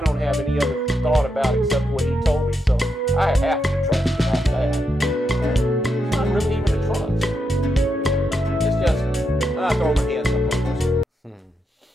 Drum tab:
HH |x-x-x-x-x-x-x-x-|x-x-x-x-x-x-----|x-x-x-x-x-x-x-x-|x-x-x-x-x-x-x-x-|
SD |----r-r---r-r---|----r-----r-oooo|----r-r---r-r---|----r-----r-r---|
BD |o-------o-------|o--o----o-------|o-------o-------|o-------o-------|

HH |x-x-x-x-x-x-x-x-|
SD |----r-r---r-r---|
BD |o-------o-------|